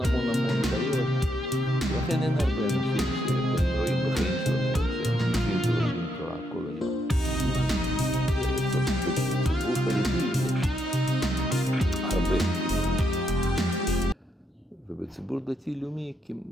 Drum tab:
CC |----------------|----------------|----------------|x---------------|
HH |x-x-x-x-x-x-x-x-|x-x-x-x-x-x-x-x-|x-x-x-x---------|xxxxxxoxxxxxxxox|
SD |---oo-------o---|----o-------o---|---oo-----------|----o-------o---|
BD |o-------o-------|o-------o-------|o---------------|o-------o-------|

CC |----------------|----------------|
HH |xxxxxxoxxxxxxxox|xxxxxxoxxxxxxxox|
SD |---oo-------o---|----o-------o---|
BD |o-------o-------|o-------o-------|